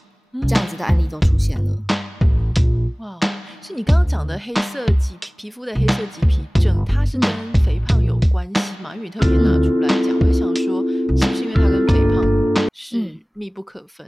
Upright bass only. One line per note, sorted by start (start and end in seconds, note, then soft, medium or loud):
0.42 0.53 C2 medium
0.89 1.05 D2 medium
1.22 1.50 G1 loud
1.56 1.72 G1 loud
2.21 2.49 A1 medium
2.57 2.84 A#1 loud
3.89 4.33 D2 loud
5.75 5.86 C2 medium
6.23 6.39 D2 medium
6.56 6.83 G1 loud
6.89 7.05 G1 medium
7.55 7.83 A1 medium
7.90 8.17 A#1 loud
9.22 9.66 D2 loud
11.09 11.20 C2 medium
11.56 11.72 D2 medium
11.89 12.17 G1 loud
12.22 12.39 G1 medium